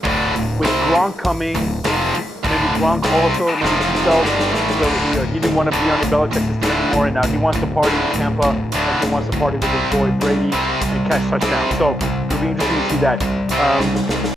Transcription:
<<
  \new Staff \with { instrumentName = "Distorted electric guitar" } { \clef bass \time 4/4 \key d \minor \tempo 4 = 100 <d, a, d>8 <d, a,>8 <c g c'>8 r4 <d, a,>8 <f, c f>8 r8 | <d, a, d>8 <d, a,>8 <c g c'>8 r8 <f, c f>4 <g, d g>8 <a, e a>8 | <d, a, d>8 <d, a,>8 <d, a,>8 <d, a, d>8 <d, a,>8 <d, a,>8 <d, a, d>8 <d, a,>8 | <d, a,>8 <d, a,>8 <d, a, d>8 <d, a,>8 <d, a,>8 <d, a, d>8 <d, a,>8 <d, a,>8 |
<c g c'>8 <c g>8 <c g>8 <c g c'>8 <c g>8 <c g>8 <c g c'>8 <c g>8 | <c g>8 <c g>8 <c g c'>8 <c g>8 <c g>8 <c g c'>8 <c g>8 <c g>8 | }
  \new Staff \with { instrumentName = "Distorted electric guitar" } { \clef bass \time 4/4 \key d \minor <d, a, d>8 <d, a,>8 <c g c'>8 r4 <d, a,>8 <f, c f>8 r8 | <d, a, d>8 <d, a,>8 <c g c'>8 r8 <f, c f>4 <g, d g>8 <a, e a>8 | <d, a, d>8 <d, a,>8 <d, a,>8 <d, a, d>8 <d, a,>8 <d, a,>8 <d, a, d>8 <d, a,>8 | <d, a,>8 <d, a,>8 <d, a, d>8 <d, a,>8 <d, a,>8 <d, a, d>8 <d, a,>8 <d, a,>8 |
<c g c'>8 <c g>8 <c g>8 <c g c'>8 <c g>8 <c g>8 <c g c'>8 <c g>8 | <c g>8 <c g>8 <c g c'>8 <c g>8 <c g>8 <c g c'>8 <c g>8 <c g>8 | }
  \new Staff \with { instrumentName = "Picked electric bass" } { \clef bass \time 4/4 \key d \minor d,,8 d,,8 c,8 r4 d,,8 f,,8 r8 | d,,8 d,,8 c,8 r8 f,,4 g,,8 a,,8 | d,,8 d,,8 d,,8 d,,8 d,,8 d,,8 d,,8 d,,8 | d,,8 d,,8 d,,8 d,,8 d,,8 d,,8 d,,8 d,,8 |
c,8 c,8 c,8 c,8 c,8 c,8 c,8 c,8 | c,8 c,8 c,8 c,8 c,8 c,8 c,8 c,8 | }
  \new DrumStaff \with { instrumentName = "Drums" } \drummode { \time 4/4 <hho bd>8 hho8 <hho sn>8 hho8 <hho bd>8 hho8 <hho sn>8 hho8 | <hho bd>8 hho8 <hho sn>8 hho8 sn16 sn16 sn16 sn16 sn16 sn16 sn16 sn16 | <cymc bd>8 <hh bd>8 <hh sn>8 hh8 <hh bd>8 hh8 <hh sn>8 <hh bd>8 | <hh bd>8 <hh bd>8 <hh sn>8 hh8 <hh bd>8 hh8 <hh sn>8 <hh bd>8 |
<hh bd>8 <hh bd>8 <hh sn>8 hh8 <hh bd>8 hh8 <hh sn>8 <hh bd>8 | <hh bd>8 <hh bd>8 <hh sn>8 hh8 <hh bd>8 hh8 sn16 sn16 sn16 sn16 | }
>>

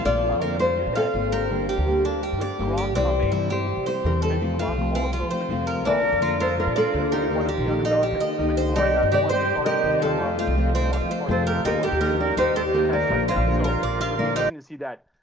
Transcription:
<<
  \new Staff \with { instrumentName = "Nylon-string guitar" } { \time 4/4 \key bes \major \tempo 4 = 166 d''4. c''4 a'4 g'8~ | g'4 r2. | d''4. c''4 c''8 bes'8 a'8~ | a'4 r2. |
d''4. c''8 bes'8 a'4 g'8~ | g'4 r2. | d''4 d''8 c''4 bes'4 a'8~ | a'4 r2 c''8 bes'8 |
bes'8 bes'4 d''8 c''8 c''8 bes'8 d''8~ | d''8 c''4 bes'4. d''8 c''8 | }
  \new Staff \with { instrumentName = "Cuban tres" } { \time 4/4 \key bes \major f'4 bes'8 c''4 f''4 bes'8~ | bes'8 g'4 d'8 g'8 d''4 g'8 | c'4 e'8 g'4 c''4 a'8~ | a'8 f'4 c'8 f'8 c''4 bes'8 |
d'4 f'8 bes'4 d''4 bes'8~ | bes'8 g'4 ees'8 g'8 ees''4 c''8 | ees'4 g'8 c''4 ees''4 a'8~ | a'8 f'4 c'8 f'8 c''4 bes'8 |
ees'8 g'8 bes'4 ees'8 g'4 r8 | r8 f'4 bes'8 d''8 f'4 ees'8 | }
  \new Staff \with { instrumentName = "Flute" } { \time 4/4 \key bes \major r1 | r1 | r1 | r1 |
bes'4. a'8 f'8 f'4 ees'8~ | ees'4 r2. | g'4 g'8 g'4 g'4 f'8~ | f'4 r2 a'8 g'8 |
g'8 g'4 bes'8 g'8 a'8 g'8 bes'8~ | bes'8 f'4 f'4. bes'8 g'8 | }
  \new Staff \with { instrumentName = "Steel-string acoustic guitar" } { \time 4/4 \key bes \major <d bes c' f'>8 <bes c' f'>8 <d bes c' f'>8 <bes c' f'>8 r8 <bes c' f'>8 <d bes c' f'>4 | <d g bes d' g'>8 <bes d' g'>8 <d g bes d' g'>8 <bes d' g'>8 r8 <bes d' g'>8 <d g bes d' g'>4 | <c e g c' e'>8 <g c' e'>8 <c e g c' e'>8 <g c' e'>8 r8 <g c' e'>8 <c e g c' e'>4 | <c f a c' f'>8 <a c' f'>8 <c f a c' f'>8 <a c' f'>8 r8 <a c' f'>8 <c f a c' f'>4 |
<d bes d' f'>8 <bes d' f'>8 <d bes d' f'>8 <bes d' f'>8 r8 <bes d' f'>8 <d bes d' f'>4 | <ees bes ees' g'>8 <bes ees' g'>8 <ees bes ees' g'>8 <bes ees' g'>8 r8 <bes ees' g'>8 <ees bes ees' g'>4 | <c ees g c' g'>8 <g c'>8 <c ees g c' g'>8 <g c' g'>8 r8 <g c' g'>8 <c ees g c' g'>4 | <c f a c' f'>8 <a c' f'>8 <c f a c' f'>8 <a c' f'>8 r8 <a c' f'>8 <c f a c' f'>4 |
<ees bes ees' g'>8 <bes ees' g'>8 <ees bes ees' g'>8 <bes ees' g'>8 r8 <bes ees' g'>8 <ees bes ees' g'>4 | <d bes d' f'>8 <bes d' f'>8 <d bes d' f'>8 <bes d' f'>8 r8 <bes d' f'>8 <d bes d' f'>4 | }
  \new Staff \with { instrumentName = "Upright bass" } { \clef bass \time 4/4 \key bes \major bes,,8. f,4. bes,8 r16 aes,,4 | g,,8. d,4. g,8 r16 g,,4 | c,8. g,4. c8 r16 e,4 | f,8. c,4. f8 r16 f,4 |
bes,,8. f,4. bes,8 r16 d,4 | ees,8. bes,,4. ees8 r16 des,4 | c,8. g,4. c8 r16 ees,4 | f,8. c,4. f8 r16 f,4 |
ees,8. ees,4~ ees,16 ees,2 | bes,,8. bes,,4~ bes,,16 bes,,2 | }
>>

